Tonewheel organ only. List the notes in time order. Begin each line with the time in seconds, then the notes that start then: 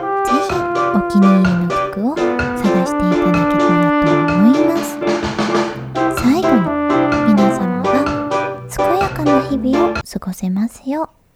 5.95 E4 G4 C5 E5
6.42 E4 G4 C5 E5
6.89 E4 G4 C5 E5
7.36 E4 G4 C5 E5
7.84 D4 G4 B4 D5
8.30 D4 G4 B4 D5
8.78 D4 G4 B4 D5
9.26 D4 G4 B4 D5
9.73 D4 F4 A4 D5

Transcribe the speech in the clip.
ぜひお気に入りの曲を探していただけたらと思います。最後に皆様が健やかな日々を過ごせますよう